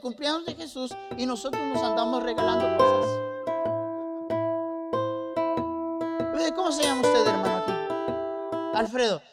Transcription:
0, 0, Header, 1, 2, 480
1, 0, Start_track
1, 0, Key_signature, 1, "minor"
1, 0, Tempo, 634921
1, 360, Time_signature, 4, 2, 24, 8
1, 6701, End_track
2, 0, Start_track
2, 0, Title_t, "Steel-string acoustic guitar"
2, 0, Program_c, 0, 25
2, 360, Note_on_c, 0, 40, 72
2, 686, Note_on_c, 0, 67, 48
2, 808, Note_off_c, 0, 40, 0
2, 840, Note_on_c, 0, 40, 68
2, 1154, Note_off_c, 0, 67, 0
2, 1157, Note_on_c, 0, 69, 86
2, 1288, Note_off_c, 0, 40, 0
2, 1317, Note_on_c, 0, 40, 63
2, 1323, Note_on_c, 0, 64, 42
2, 1766, Note_off_c, 0, 40, 0
2, 1798, Note_on_c, 0, 42, 62
2, 1800, Note_off_c, 0, 64, 0
2, 1800, Note_on_c, 0, 64, 82
2, 1958, Note_off_c, 0, 69, 0
2, 1965, Note_on_c, 0, 67, 66
2, 2109, Note_off_c, 0, 64, 0
2, 2112, Note_on_c, 0, 72, 83
2, 2122, Note_off_c, 0, 42, 0
2, 2129, Note_on_c, 0, 43, 63
2, 2281, Note_off_c, 0, 67, 0
2, 2282, Note_off_c, 0, 43, 0
2, 2289, Note_on_c, 0, 45, 68
2, 2623, Note_on_c, 0, 64, 51
2, 2732, Note_off_c, 0, 45, 0
2, 2762, Note_on_c, 0, 45, 69
2, 3209, Note_off_c, 0, 45, 0
2, 3250, Note_on_c, 0, 45, 74
2, 3253, Note_off_c, 0, 64, 0
2, 3256, Note_on_c, 0, 64, 42
2, 3693, Note_off_c, 0, 45, 0
2, 3714, Note_off_c, 0, 72, 0
2, 3726, Note_on_c, 0, 45, 68
2, 3729, Note_on_c, 0, 72, 47
2, 4053, Note_off_c, 0, 64, 0
2, 4056, Note_on_c, 0, 64, 48
2, 4170, Note_off_c, 0, 45, 0
2, 4185, Note_off_c, 0, 72, 0
2, 4212, Note_on_c, 0, 40, 80
2, 4542, Note_off_c, 0, 64, 0
2, 4542, Note_on_c, 0, 64, 48
2, 4654, Note_off_c, 0, 40, 0
2, 4684, Note_on_c, 0, 40, 75
2, 5130, Note_off_c, 0, 40, 0
2, 5156, Note_on_c, 0, 62, 66
2, 5159, Note_off_c, 0, 64, 0
2, 5159, Note_on_c, 0, 71, 82
2, 5165, Note_on_c, 0, 40, 67
2, 5307, Note_off_c, 0, 71, 0
2, 5309, Note_off_c, 0, 62, 0
2, 5317, Note_on_c, 0, 62, 75
2, 5318, Note_on_c, 0, 71, 83
2, 5477, Note_off_c, 0, 71, 0
2, 5478, Note_off_c, 0, 62, 0
2, 5487, Note_on_c, 0, 64, 69
2, 5494, Note_on_c, 0, 69, 78
2, 5563, Note_off_c, 0, 64, 0
2, 5610, Note_off_c, 0, 40, 0
2, 5629, Note_off_c, 0, 69, 0
2, 5632, Note_on_c, 0, 64, 78
2, 5638, Note_on_c, 0, 40, 73
2, 5642, Note_on_c, 0, 69, 83
2, 5687, Note_off_c, 0, 64, 0
2, 5806, Note_on_c, 0, 67, 74
2, 5963, Note_off_c, 0, 69, 0
2, 5971, Note_on_c, 0, 64, 49
2, 6087, Note_off_c, 0, 40, 0
2, 6108, Note_on_c, 0, 40, 73
2, 6440, Note_off_c, 0, 64, 0
2, 6443, Note_on_c, 0, 64, 51
2, 6562, Note_off_c, 0, 40, 0
2, 6602, Note_on_c, 0, 40, 62
2, 6701, Note_off_c, 0, 40, 0
2, 6701, Note_off_c, 0, 64, 0
2, 6701, Note_off_c, 0, 67, 0
2, 6701, End_track
0, 0, End_of_file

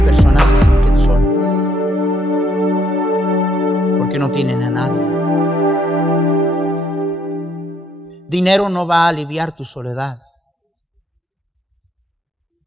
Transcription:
0, 0, Header, 1, 5, 480
1, 0, Start_track
1, 0, Key_signature, 1, "minor"
1, 0, Tempo, 500000
1, 9692, End_track
2, 0, Start_track
2, 0, Title_t, "Analog synth pad"
2, 0, Program_c, 0, 89
2, 0, Note_on_c, 0, 52, 82
2, 0, Note_on_c, 0, 62, 78
2, 0, Note_on_c, 0, 67, 95
2, 1174, Note_off_c, 0, 67, 0
2, 1175, Note_off_c, 0, 52, 0
2, 1207, Note_on_c, 0, 54, 83
2, 1207, Note_on_c, 0, 69, 93
2, 4461, Note_off_c, 0, 62, 0
2, 4466, Note_off_c, 0, 54, 0
2, 4466, Note_off_c, 0, 69, 0
2, 4500, Note_on_c, 0, 52, 82
2, 4500, Note_on_c, 0, 62, 78
2, 4500, Note_on_c, 0, 67, 92
2, 8521, Note_off_c, 0, 52, 0
2, 8521, Note_off_c, 0, 62, 0
2, 8521, Note_off_c, 0, 67, 0
2, 9692, End_track
3, 0, Start_track
3, 0, Title_t, "808-style bass"
3, 0, Program_c, 1, 38
3, 0, Note_on_c, 1, 35, 94
3, 169, Note_off_c, 1, 35, 0
3, 179, Note_on_c, 1, 28, 101
3, 385, Note_on_c, 1, 31, 103
3, 399, Note_off_c, 1, 28, 0
3, 488, Note_on_c, 1, 28, 102
3, 502, Note_off_c, 1, 31, 0
3, 586, Note_off_c, 1, 28, 0
3, 591, Note_on_c, 1, 28, 105
3, 1183, Note_off_c, 1, 28, 0
3, 9692, End_track
4, 0, Start_track
4, 0, Title_t, "Downlifter"
4, 0, Program_c, 2, 103
4, 0, Note_on_c, 2, 60, 86
4, 1208, Note_off_c, 2, 60, 0
4, 9692, End_track
5, 0, Start_track
5, 0, Title_t, "Drums"
5, 179, Note_on_c, 9, 36, 92
5, 180, Note_on_c, 9, 42, 72
5, 275, Note_off_c, 9, 36, 0
5, 276, Note_off_c, 9, 42, 0
5, 385, Note_on_c, 9, 39, 123
5, 386, Note_on_c, 9, 42, 77
5, 481, Note_off_c, 9, 39, 0
5, 482, Note_off_c, 9, 42, 0
5, 591, Note_on_c, 9, 36, 94
5, 591, Note_on_c, 9, 42, 78
5, 687, Note_off_c, 9, 36, 0
5, 687, Note_off_c, 9, 42, 0
5, 797, Note_on_c, 9, 42, 69
5, 893, Note_off_c, 9, 42, 0
5, 1002, Note_on_c, 9, 42, 71
5, 1098, Note_off_c, 9, 42, 0
5, 9692, End_track
0, 0, End_of_file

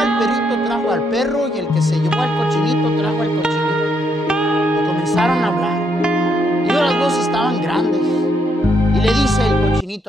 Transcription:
0, 0, Header, 1, 5, 480
1, 0, Start_track
1, 0, Key_signature, -4, "minor"
1, 0, Tempo, 859599
1, 944, Time_signature, 4, 2, 24, 8
1, 2389, Tempo, 872093
1, 5431, End_track
2, 0, Start_track
2, 0, Title_t, "Clean electric guitar"
2, 0, Program_c, 0, 27
2, 0, Note_on_c, 0, 68, 65
2, 682, Note_off_c, 0, 68, 0
2, 1187, Note_on_c, 0, 68, 75
2, 1886, Note_off_c, 0, 68, 0
2, 1925, Note_on_c, 0, 70, 79
2, 2398, Note_off_c, 0, 70, 0
2, 2401, Note_on_c, 0, 68, 75
2, 2887, Note_on_c, 0, 65, 72
2, 2888, Note_off_c, 0, 68, 0
2, 3354, Note_off_c, 0, 65, 0
2, 3360, Note_on_c, 0, 65, 66
2, 3721, Note_on_c, 0, 67, 61
2, 3722, Note_off_c, 0, 65, 0
2, 3780, Note_off_c, 0, 67, 0
2, 3782, Note_on_c, 0, 70, 46
2, 3823, Note_off_c, 0, 70, 0
2, 3833, Note_on_c, 0, 68, 64
2, 4533, Note_off_c, 0, 68, 0
2, 5031, Note_on_c, 0, 67, 69
2, 5431, Note_off_c, 0, 67, 0
2, 5431, End_track
3, 0, Start_track
3, 0, Title_t, "Tine electric piano"
3, 0, Program_c, 1, 4
3, 0, Control_c, 1, 64, 127
3, 0, Note_on_c, 1, 58, 50
3, 0, Note_on_c, 1, 68, 39
3, 0, Note_on_c, 1, 70, 35
3, 0, Note_on_c, 1, 73, 41
3, 468, Note_off_c, 1, 68, 0
3, 468, Note_on_c, 1, 68, 40
3, 470, Note_off_c, 1, 70, 0
3, 470, Note_off_c, 1, 73, 0
3, 470, Note_on_c, 1, 70, 37
3, 470, Note_on_c, 1, 73, 46
3, 921, Note_off_c, 1, 58, 0
3, 931, Note_off_c, 1, 68, 0
3, 932, Note_off_c, 1, 70, 0
3, 932, Note_off_c, 1, 73, 0
3, 948, Note_on_c, 1, 51, 56
3, 951, Control_c, 1, 64, 0
3, 1040, Control_c, 1, 64, 127
3, 1424, Note_on_c, 1, 63, 42
3, 1426, Note_on_c, 1, 68, 37
3, 1428, Note_on_c, 1, 70, 43
3, 1892, Note_off_c, 1, 63, 0
3, 1893, Note_off_c, 1, 68, 0
3, 1894, Note_off_c, 1, 70, 0
3, 2385, Note_on_c, 1, 63, 40
3, 2387, Note_on_c, 1, 68, 37
3, 2388, Note_on_c, 1, 70, 42
3, 2848, Note_off_c, 1, 51, 0
3, 2852, Note_off_c, 1, 63, 0
3, 2853, Note_off_c, 1, 68, 0
3, 2853, Note_off_c, 1, 70, 0
3, 2862, Note_on_c, 1, 53, 52
3, 2874, Control_c, 1, 64, 0
3, 2963, Control_c, 1, 64, 127
3, 3336, Note_on_c, 1, 63, 38
3, 3340, Note_on_c, 1, 65, 37
3, 3342, Note_on_c, 1, 68, 42
3, 3805, Note_off_c, 1, 63, 0
3, 3807, Note_off_c, 1, 65, 0
3, 3808, Note_off_c, 1, 68, 0
3, 4298, Note_on_c, 1, 63, 38
3, 4305, Note_on_c, 1, 65, 33
3, 4305, Note_on_c, 1, 68, 41
3, 4766, Note_off_c, 1, 53, 0
3, 4771, Note_off_c, 1, 63, 0
3, 4775, Note_off_c, 1, 65, 0
3, 4775, Note_off_c, 1, 68, 0
3, 4788, Note_on_c, 1, 56, 52
3, 4798, Control_c, 1, 64, 0
3, 4880, Control_c, 1, 64, 127
3, 5262, Note_on_c, 1, 67, 38
3, 5268, Note_on_c, 1, 63, 35
3, 5268, Note_on_c, 1, 72, 43
3, 5431, Note_off_c, 1, 56, 0
3, 5431, Note_off_c, 1, 63, 0
3, 5431, Note_off_c, 1, 67, 0
3, 5431, Note_off_c, 1, 72, 0
3, 5431, End_track
4, 0, Start_track
4, 0, Title_t, "String section"
4, 0, Program_c, 2, 48
4, 0, Note_on_c, 2, 56, 54
4, 0, Note_on_c, 2, 58, 52
4, 0, Note_on_c, 2, 61, 65
4, 921, Note_off_c, 2, 58, 0
4, 921, Note_off_c, 2, 61, 0
4, 922, Note_off_c, 2, 56, 0
4, 945, Note_on_c, 2, 70, 68
4, 948, Note_on_c, 2, 63, 55
4, 949, Note_on_c, 2, 51, 58
4, 949, Note_on_c, 2, 68, 53
4, 2850, Note_off_c, 2, 70, 0
4, 2851, Note_off_c, 2, 51, 0
4, 2865, Note_on_c, 2, 60, 53
4, 2868, Note_on_c, 2, 53, 56
4, 4771, Note_off_c, 2, 63, 0
4, 4771, Note_off_c, 2, 68, 0
4, 4772, Note_off_c, 2, 53, 0
4, 4789, Note_on_c, 2, 56, 58
4, 4791, Note_on_c, 2, 79, 63
4, 5431, Note_off_c, 2, 56, 0
4, 5431, Note_off_c, 2, 60, 0
4, 5431, Note_off_c, 2, 79, 0
4, 5431, End_track
5, 0, Start_track
5, 0, Title_t, "Fingered electric bass"
5, 0, Program_c, 3, 33
5, 4788, Note_on_c, 3, 32, 85
5, 5128, Note_off_c, 3, 32, 0
5, 5149, Note_on_c, 3, 32, 67
5, 5431, Note_off_c, 3, 32, 0
5, 5431, End_track
0, 0, End_of_file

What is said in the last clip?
al perrito trajo al perro y el que se llevó al cochinito trajo al cochinito. Y comenzaron a hablar. Y ahora los dos estaban grandes. Y le dice el cochinito